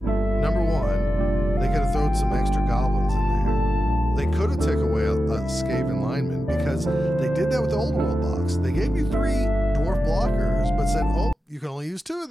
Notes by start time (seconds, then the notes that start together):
0.03 G1 A#2 G3 A#3 D4 F4 A4
0.07 A4 E5
0.82 F1 D5
1.18 G3 A#3 D4 F4 G4
1.57 F5
1.95 G#1 G5
2.31 G1 G3 A#3 D4 F4 G4
3.09 A5
3.44 G3 A#3 D4 F4 A4 A5
3.84 A#1
4.22 D#2
4.57 D2 C3 F3 C4 D4 E4 A4
5.35 C2 E5
5.70 F3 C4 D4 E4 A4
6.47 D#2 D5
6.84 D2 F3 C4 D4 E4 A4 C5
7.96 F3 C4 D4 E4 A4
8.37 F2
8.74 G#1
9.10 G1 A#2 G3 A#3 D4 F4 A4 E5
9.87 F1 D5
10.23 G3 A#3 D4 F4 C5 E5
10.64 F5
11.01 G#1 A5